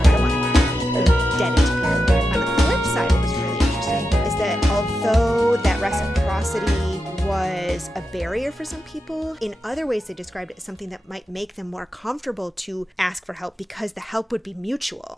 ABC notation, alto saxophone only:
X:1
M:4/4
L:1/8
Q:1/4=118
K:Cblyd
V:1 name="Alto saxophone"
A3 z ^A2 =B2 | d B3 A2 d2 | A4 B2 c2 | d B2 z A c d2 |
A4 ^A2 =B B | d d3 e3 z |]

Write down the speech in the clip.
Right. I don't want to be indebted to people. On the flip side, what was really interesting is that although that reciprocity was a barrier for some people, in other ways they described it as something that might make them more comfortable to ask for help because the help would be mutual.